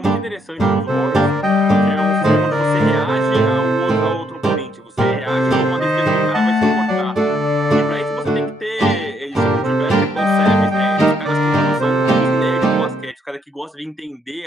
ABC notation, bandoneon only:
X:1
M:4/4
L:1/8
Q:1/4=110
K:Gm
V:1 name="Bandoneon"
z2 [GB] [Ac] [Bd] [eg]2 [eg] | [ce] [Bd]2 [Ac]4 z | z2 [GB] [Ac]2 [ce]2 [^fa]- | [^fa] [df] [Ad]4 z2 |
z2 [GB] [Ac] [Bd] [eg]2 [eg] | [Be] [Bd]2 [Ac]4 z |]